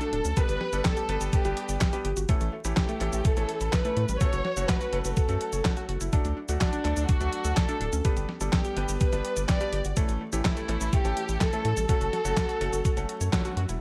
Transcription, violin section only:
0.00 0.37 A4 loud
0.37 0.85 B4 loud
0.85 1.30 A4 loud
1.33 2.05 G4 loud
2.77 3.21 G4 medium
3.25 3.73 A4 loud
3.73 4.21 B4 loud
4.21 4.69 C#5 loud
4.69 5.17 B4 loud
5.17 5.85 A4 medium
6.61 7.06 D4 medium
7.08 7.57 F#4 loud
7.57 8.05 A4 loud
8.53 8.97 G4 medium
9.00 9.45 B4 loud
9.48 9.93 D5 loud
10.45 10.90 E4 loud
10.93 11.41 G4 loud
11.41 11.88 A4 loud
11.89 13.29 A4 loud

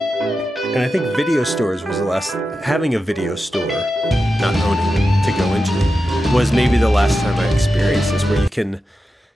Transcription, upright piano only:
0.13 0.17 G4 soft
0.13 0.17 B4 soft
0.20 0.28 A2 medium
0.20 0.28 C#4 medium
0.20 0.28 E4 medium
0.20 0.28 G4 medium
0.20 0.28 B4 medium
0.55 0.59 G4 soft
0.55 0.59 B4 soft
0.62 0.71 A2 medium
0.62 0.71 C#4 medium
0.62 0.71 E4 medium
0.62 0.71 G4 medium
0.62 0.71 B4 medium
0.97 1.06 E3 medium
0.97 1.05 D4 medium
0.97 1.06 F#4 medium
0.97 1.06 G#4 medium
0.97 1.06 B4 medium
1.40 1.44 G#4 medium
1.40 1.44 B4 medium
1.47 1.55 E3 medium
1.47 1.55 D4 medium
1.47 1.55 F#4 medium
1.47 1.56 G#4 medium
1.47 1.55 B4 medium
1.82 1.86 G#4 soft
1.82 1.86 C#5 medium
1.90 1.98 E3 medium
1.90 1.98 D4 medium
1.90 1.98 F#4 medium
1.90 1.98 G#4 medium
1.90 1.98 B4 medium
2.25 2.29 G#4 soft
2.25 2.29 B4 medium
2.32 2.41 E3 medium
2.32 2.41 D4 medium
2.32 2.41 F#4 medium
2.32 2.40 G#4 medium
2.32 2.41 B4 medium
2.67 2.75 E3 medium
2.67 2.76 D4 medium
2.67 2.75 F#4 medium
2.67 2.76 G#4 medium
2.67 2.76 B4 medium
3.10 3.14 G#4 medium
3.10 3.15 C#5 medium
3.18 3.26 E3 medium
3.18 3.26 D4 medium
3.18 3.26 F#4 medium
3.18 3.26 G#4 medium
3.18 3.26 B4 medium
3.52 3.57 G#4 soft
3.52 3.57 B4 soft
3.60 3.69 E3 medium
3.60 3.68 D4 medium
3.60 3.69 F#4 medium
3.60 3.69 G#4 medium
3.60 3.69 B4 medium
3.96 4.00 G#4 soft
3.96 4.00 B4 soft
4.03 4.11 E3 medium
4.03 4.11 D4 medium
4.03 4.11 F#4 medium
4.03 4.11 G#4 medium
4.03 4.11 B4 medium
4.39 4.46 C#4 medium
4.39 4.46 E4 medium
4.39 4.46 G4 medium
4.39 4.46 B4 medium
4.81 4.85 G4 soft
4.81 4.85 B4 soft
4.88 4.96 C#4 medium
4.88 4.96 E4 medium
4.88 4.96 G4 medium
4.88 4.96 B4 medium
5.23 5.27 G4 soft
5.23 5.27 B4 soft
5.31 5.39 C#4 medium
5.31 5.39 E4 medium
5.31 5.39 G4 medium
5.31 5.39 B4 medium
5.66 5.70 G4 soft
5.66 5.70 A4 soft
5.73 5.81 C#4 medium
5.73 5.81 E4 medium
5.73 5.81 G4 medium
5.73 5.81 B4 medium
6.08 6.16 C#4 medium
6.08 6.16 E4 medium
6.08 6.16 G4 medium
6.08 6.16 C5 medium
6.50 6.54 G4 soft
6.50 6.55 C5 soft
6.59 6.66 C#4 medium
6.59 6.67 E4 medium
6.59 6.66 G4 medium
6.59 6.66 C5 medium
6.92 6.97 G4 soft
6.92 6.97 C5 soft
7.01 7.09 C#4 medium
7.01 7.09 E4 medium
7.01 7.08 G4 medium
7.01 7.09 D#5 medium
7.37 7.40 G4 soft
7.37 7.40 C5 soft
7.44 7.52 C#4 medium
7.44 7.52 E4 medium
7.44 7.52 G4 medium
7.44 7.52 C5 medium
7.78 7.86 D4 medium
7.78 7.86 F#4 medium
7.78 7.86 G#4 medium
7.78 7.86 B4 medium
8.21 8.25 G#4 medium
8.21 8.25 D5 medium
8.29 8.37 D4 medium
8.29 8.37 F#4 medium
8.29 8.37 G#4 medium
8.29 8.36 B4 medium

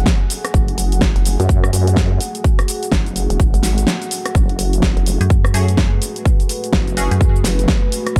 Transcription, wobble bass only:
0.54 0.76 F#1 loud
0.78 1.14 F#1 loud
1.16 1.37 F#1 loud
1.40 1.72 F#2 medium
1.73 2.19 F#2 loud
2.92 3.28 F#1 loud
3.30 3.38 E1 loud
3.40 3.52 F#1 loud
3.54 3.86 G#1 loud
4.35 4.57 F#1 loud
4.59 4.95 F#1 loud
4.97 5.18 F#1 medium
6.73 7.09 F#1 loud
7.44 7.67 F#1 loud
8.16 8.19 F#1 loud

